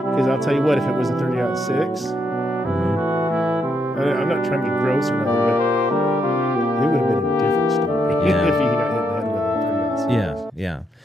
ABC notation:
X:1
M:4/4
L:1/8
Q:1/4=91
K:C
V:1 name="Cornet"
z8 | z8 | [K:Aphr] d c B F G2 G2 | d4 e3 z |]
V:2 name="Trumpet"
E4 ^F2 D2 | E ^F E C D2 D2 | [K:Aphr] G2 G4- G z | A4 A3 z |]
V:3 name="Trombone"
G, A, G, E, ^F,2 F,2 | E,4 G,4 | [K:Aphr] B,2 G, z B,2 B,2 | A, G, A, B, A, D ^C A, |]
V:4 name="Bass trombone" clef=bass
C, C, D, C, B,, A,, B,, B,, | C, A,, A,, C, B,,2 B,, D, | [K:Aphr] B,,2 D, C, B,, C, D, E, | D,3 z A,,3 z |]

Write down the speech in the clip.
Because I'll tell you what, if it was a thirty out six, hmm I I'm not trying to be gross or nothing, but it would have been a different story Yeah. if he got hit in the head with a thirty out six. Yeah, yeah.